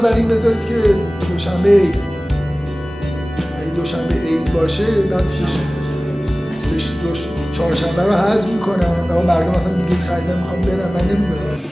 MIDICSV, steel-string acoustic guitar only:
0, 0, Header, 1, 2, 480
1, 0, Start_track
1, 0, Key_signature, 2, "major"
1, 0, Tempo, 724638
1, 84, Time_signature, 6, 3, 24, 8
1, 7662, End_track
2, 0, Start_track
2, 0, Title_t, "Steel-string acoustic guitar"
2, 0, Program_c, 0, 25
2, 0, Note_on_c, 0, 50, 82
2, 0, Note_on_c, 0, 57, 61
2, 0, Note_on_c, 0, 62, 60
2, 0, Note_on_c, 0, 66, 64
2, 78, Note_on_c, 0, 40, 84
2, 131, Note_off_c, 0, 50, 0
2, 131, Note_off_c, 0, 66, 0
2, 132, Note_off_c, 0, 57, 0
2, 132, Note_off_c, 0, 62, 0
2, 202, Note_on_c, 0, 59, 58
2, 324, Note_on_c, 0, 67, 59
2, 449, Note_on_c, 0, 55, 62
2, 570, Note_off_c, 0, 59, 0
2, 572, Note_on_c, 0, 59, 60
2, 679, Note_off_c, 0, 55, 0
2, 687, Note_on_c, 0, 55, 55
2, 797, Note_off_c, 0, 40, 0
2, 805, Note_on_c, 0, 40, 85
2, 930, Note_off_c, 0, 59, 0
2, 933, Note_on_c, 0, 59, 59
2, 1037, Note_off_c, 0, 67, 0
2, 1045, Note_on_c, 0, 67, 60
2, 1154, Note_off_c, 0, 55, 0
2, 1162, Note_on_c, 0, 55, 60
2, 1277, Note_off_c, 0, 59, 0
2, 1279, Note_on_c, 0, 59, 58
2, 1393, Note_off_c, 0, 55, 0
2, 1401, Note_on_c, 0, 55, 56
2, 1518, Note_on_c, 0, 50, 87
2, 1570, Note_off_c, 0, 55, 0
2, 1571, Note_off_c, 0, 40, 0
2, 1572, Note_off_c, 0, 67, 0
2, 1636, Note_off_c, 0, 59, 0
2, 1638, Note_on_c, 0, 62, 54
2, 1753, Note_on_c, 0, 66, 59
2, 1881, Note_on_c, 0, 59, 58
2, 1993, Note_off_c, 0, 62, 0
2, 1996, Note_on_c, 0, 62, 60
2, 2113, Note_off_c, 0, 59, 0
2, 2121, Note_on_c, 0, 59, 57
2, 2238, Note_off_c, 0, 50, 0
2, 2240, Note_on_c, 0, 50, 82
2, 2355, Note_off_c, 0, 62, 0
2, 2357, Note_on_c, 0, 62, 57
2, 2479, Note_off_c, 0, 66, 0
2, 2482, Note_on_c, 0, 66, 58
2, 2592, Note_off_c, 0, 59, 0
2, 2600, Note_on_c, 0, 59, 54
2, 2717, Note_off_c, 0, 62, 0
2, 2720, Note_on_c, 0, 62, 61
2, 2831, Note_off_c, 0, 59, 0
2, 2839, Note_on_c, 0, 59, 53
2, 2947, Note_off_c, 0, 50, 0
2, 2950, Note_on_c, 0, 50, 86
2, 3008, Note_off_c, 0, 59, 0
2, 3074, Note_off_c, 0, 62, 0
2, 3077, Note_on_c, 0, 62, 55
2, 3199, Note_off_c, 0, 66, 0
2, 3201, Note_on_c, 0, 66, 55
2, 3319, Note_on_c, 0, 57, 56
2, 3430, Note_off_c, 0, 62, 0
2, 3438, Note_on_c, 0, 62, 58
2, 3550, Note_off_c, 0, 57, 0
2, 3558, Note_on_c, 0, 57, 58
2, 3666, Note_off_c, 0, 50, 0
2, 3674, Note_on_c, 0, 50, 82
2, 3784, Note_off_c, 0, 62, 0
2, 3792, Note_on_c, 0, 62, 57
2, 3907, Note_off_c, 0, 66, 0
2, 3915, Note_on_c, 0, 66, 60
2, 4029, Note_off_c, 0, 57, 0
2, 4037, Note_on_c, 0, 57, 56
2, 4152, Note_off_c, 0, 62, 0
2, 4160, Note_on_c, 0, 62, 62
2, 4274, Note_off_c, 0, 57, 0
2, 4282, Note_on_c, 0, 57, 55
2, 4396, Note_off_c, 0, 50, 0
2, 4404, Note_on_c, 0, 50, 81
2, 4515, Note_off_c, 0, 62, 0
2, 4523, Note_on_c, 0, 62, 56
2, 4635, Note_off_c, 0, 66, 0
2, 4643, Note_on_c, 0, 66, 64
2, 4756, Note_off_c, 0, 57, 0
2, 4764, Note_on_c, 0, 57, 62
2, 4882, Note_off_c, 0, 62, 0
2, 4889, Note_on_c, 0, 62, 64
2, 4998, Note_off_c, 0, 57, 0
2, 5006, Note_on_c, 0, 57, 59
2, 5123, Note_off_c, 0, 50, 0
2, 5130, Note_on_c, 0, 50, 85
2, 5238, Note_off_c, 0, 62, 0
2, 5245, Note_on_c, 0, 62, 63
2, 5356, Note_off_c, 0, 66, 0
2, 5364, Note_on_c, 0, 66, 60
2, 5473, Note_off_c, 0, 57, 0
2, 5481, Note_on_c, 0, 57, 56
2, 5601, Note_off_c, 0, 62, 0
2, 5609, Note_on_c, 0, 62, 56
2, 5719, Note_off_c, 0, 57, 0
2, 5727, Note_on_c, 0, 57, 56
2, 5842, Note_on_c, 0, 40, 84
2, 5891, Note_off_c, 0, 66, 0
2, 5892, Note_off_c, 0, 57, 0
2, 5893, Note_off_c, 0, 62, 0
2, 5894, Note_off_c, 0, 50, 0
2, 5967, Note_on_c, 0, 59, 62
2, 6088, Note_on_c, 0, 67, 63
2, 6206, Note_on_c, 0, 55, 61
2, 6322, Note_off_c, 0, 59, 0
2, 6324, Note_on_c, 0, 59, 59
2, 6439, Note_off_c, 0, 55, 0
2, 6446, Note_on_c, 0, 55, 58
2, 6554, Note_off_c, 0, 40, 0
2, 6562, Note_on_c, 0, 40, 85
2, 6681, Note_off_c, 0, 59, 0
2, 6684, Note_on_c, 0, 59, 64
2, 6790, Note_off_c, 0, 67, 0
2, 6798, Note_on_c, 0, 67, 63
2, 6912, Note_off_c, 0, 55, 0
2, 6920, Note_on_c, 0, 55, 62
2, 7042, Note_off_c, 0, 59, 0
2, 7044, Note_on_c, 0, 59, 58
2, 7154, Note_off_c, 0, 55, 0
2, 7162, Note_on_c, 0, 55, 61
2, 7279, Note_on_c, 0, 50, 87
2, 7329, Note_off_c, 0, 67, 0
2, 7330, Note_off_c, 0, 40, 0
2, 7330, Note_off_c, 0, 55, 0
2, 7396, Note_off_c, 0, 59, 0
2, 7399, Note_on_c, 0, 62, 59
2, 7526, Note_on_c, 0, 66, 57
2, 7642, Note_on_c, 0, 59, 60
2, 7662, Note_off_c, 0, 50, 0
2, 7662, Note_off_c, 0, 59, 0
2, 7662, Note_off_c, 0, 62, 0
2, 7662, Note_off_c, 0, 66, 0
2, 7662, End_track
0, 0, End_of_file